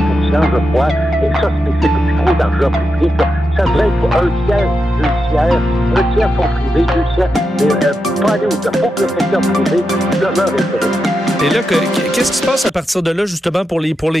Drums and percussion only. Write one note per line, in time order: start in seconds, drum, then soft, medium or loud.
0.21 cabasa medium
0.32 cabasa soft
0.43 clap loud
0.67 cabasa medium
0.79 cabasa soft
0.90 cabasa soft
1.13 cabasa medium
1.25 cabasa soft
1.35 clap loud
1.59 cabasa medium
1.71 cabasa soft
2.06 cabasa medium
2.17 cabasa soft
2.28 clap loud
2.28 cabasa soft
2.52 cabasa medium
2.63 cabasa soft
2.74 clap medium
2.98 cabasa medium
3.09 cabasa soft
3.20 clap loud
3.20 cabasa soft
3.44 cabasa medium
3.56 cabasa soft
3.90 cabasa medium
4.02 cabasa soft
4.12 clap loud
4.12 cabasa soft
4.36 cabasa medium
4.48 cabasa soft
4.59 cabasa soft
4.82 cabasa medium
4.94 cabasa soft
5.05 clap loud
5.05 cabasa soft
5.29 cabasa medium
5.40 cabasa soft
5.75 cabasa medium
5.86 cabasa soft
5.97 clap loud
5.97 cabasa soft
6.21 cabasa medium
6.32 cabasa soft
6.43 clap medium
6.43 cabasa soft
6.67 cabasa medium
6.79 cabasa soft
6.89 clap loud
6.89 cabasa soft
7.13 cabasa medium
7.25 cabasa soft
7.35 kick loud
7.35 snare soft
7.35 closed hi-hat medium
7.35 cabasa soft
7.59 open hi-hat loud
7.59 cabasa medium
7.70 closed hi-hat medium
7.70 cabasa soft
7.82 kick loud
7.82 snare medium
7.82 closed hi-hat medium
7.82 cabasa soft
7.93 closed hi-hat soft
8.05 open hi-hat medium
8.05 cabasa medium
8.16 closed hi-hat medium
8.16 cabasa soft
8.28 kick loud
8.28 snare medium
8.28 closed hi-hat medium
8.28 cabasa soft
8.51 open hi-hat loud
8.51 cabasa medium
8.62 closed hi-hat medium
8.62 cabasa soft
8.74 kick loud
8.74 snare medium
8.74 closed hi-hat medium
8.74 cabasa soft
8.97 open hi-hat medium
8.97 cabasa medium
9.09 closed hi-hat medium
9.09 cabasa soft
9.20 kick loud
9.20 snare medium
9.20 closed hi-hat medium
9.20 cabasa soft
9.43 open hi-hat loud
9.43 cabasa medium
9.55 closed hi-hat medium
9.55 cabasa soft
9.66 kick loud
9.66 snare medium
9.66 closed hi-hat medium
9.66 cabasa soft
9.78 closed hi-hat soft
9.89 open hi-hat loud
9.89 cabasa medium
10.01 closed hi-hat medium
10.01 cabasa soft
10.12 kick loud
10.12 snare medium
10.12 closed hi-hat medium
10.12 cabasa soft
10.35 open hi-hat loud
10.35 cabasa medium
10.47 closed hi-hat medium
10.47 cabasa soft
10.58 kick loud
10.58 snare medium
10.58 closed hi-hat medium
10.58 cabasa soft
10.82 open hi-hat medium
10.82 cabasa medium
10.93 closed hi-hat medium
10.93 cabasa soft
11.05 kick loud
11.05 snare medium
11.05 closed hi-hat medium
11.05 cabasa soft
11.28 snare medium
11.28 open hi-hat loud
11.28 cabasa medium
11.39 closed hi-hat medium
11.39 cabasa soft
11.51 kick loud
11.51 snare medium
11.51 closed hi-hat medium
11.51 cabasa soft
11.62 closed hi-hat soft
11.74 snare medium
11.74 open hi-hat loud
11.74 cabasa medium
11.85 closed hi-hat medium
11.85 cabasa soft
11.97 kick loud
11.97 snare medium
11.97 closed hi-hat medium
11.97 cabasa soft
12.20 snare medium
12.20 open hi-hat loud
12.20 cabasa medium
12.32 closed hi-hat medium
12.32 cabasa soft
12.43 kick loud
12.43 snare medium
12.43 closed hi-hat medium
12.43 cabasa soft
12.66 snare medium
12.66 open hi-hat loud